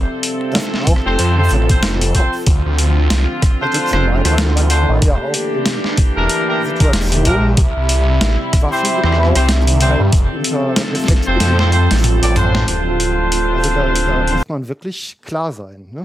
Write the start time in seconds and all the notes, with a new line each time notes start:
Already playing: F3 C4 F4 G4 A4 D5
0.13 C5
0.23 closed hi-hat
0.55 snare, closed hi-hat
0.74 snare
0.87 kick, closed hi-hat
0.96 cross-stick
1.06 F1 C4 F4 A4 C5 G5 A5
1.19 F2, closed hi-hat
1.38 C4 F4 A4 C5
1.51 A1, closed hi-hat
1.69 C4 F4 A4 C5, kick, closed hi-hat
1.83 F1, snare, closed hi-hat
2.01 closed hi-hat
2.15 C4 F4 A4 C5, kick, closed hi-hat
2.46 D2 D3 C4 D4 F4, kick, closed hi-hat
2.65 D2
2.78 closed hi-hat
3.06 A4
3.10 snare, closed hi-hat
3.42 kick, cross-stick, closed hi-hat
3.61 D4 F4 A4 C5 D5 F5
3.74 closed hi-hat
3.93 F1 D4 F4 A4 C5, cross-stick
4.25 D2 D4 F4 A4 C5, cross-stick, closed hi-hat
4.38 snare, closed hi-hat
4.57 closed hi-hat
4.70 D4 F4 A4 C5, closed hi-hat
4.89 A1
5.02 E3 A#3 D4 E4 G4, kick, closed hi-hat
5.34 E5, closed hi-hat
5.66 B5, snare, closed hi-hat
5.84 snare
5.97 kick, closed hi-hat
6.17 E1 D4 E4 G4 A#4 G5
6.29 closed hi-hat
6.48 D4 E4 G4 A#4
6.80 D4 E4 G4 A#4, kick, closed hi-hat
6.93 E1, snare, closed hi-hat
7.12 closed hi-hat
7.25 A#1 D4 E4 G4 A#4, kick, closed hi-hat
7.57 C2 C3 G3 C4 E4, kick, closed hi-hat
7.76 C2
7.89 closed hi-hat
8.10 G4
8.21 A1, snare, closed hi-hat
8.32 D5
8.53 kick, cross-stick, closed hi-hat
8.72 C4 E4 G4 C5
8.85 closed hi-hat
9.04 E2 C4 E4 G4 C5, cross-stick
9.12 cross-stick
9.23 cross-stick
9.35 C2 C4 E4 G4 C5, cross-stick, closed hi-hat
9.49 snare, closed hi-hat
9.67 closed hi-hat
9.81 C4 E4 G4 C5, closed hi-hat
10.00 G2
10.12 F1 F3 C4 F4 A4, kick, closed hi-hat
10.41 C5, closed hi-hat
10.76 snare, closed hi-hat
10.95 snare, closed hi-hat
11.04 snare
11.08 kick, cross-stick, closed hi-hat
11.15 snare
11.27 F1 C4 F4 A4 C5 G5 A5
11.40 F2, snare, closed hi-hat
11.59 C4 F4 A4 C5, snare
11.72 C4 F4 A4 C5, closed hi-hat
11.91 A1, snare, closed hi-hat
12.04 closed hi-hat, mid tom
12.23 A1 C4 F4 A4 D5, closed hi-hat
12.36 D4 F4 A4 C5, closed hi-hat, mid tom
12.55 snare
12.68 D1 D3 C4 D4 F4 A4 C5, closed hi-hat
13.00 closed hi-hat
13.32 closed hi-hat
13.64 closed hi-hat
13.70 D5
13.81 F5
13.96 closed hi-hat
14.27 closed hi-hat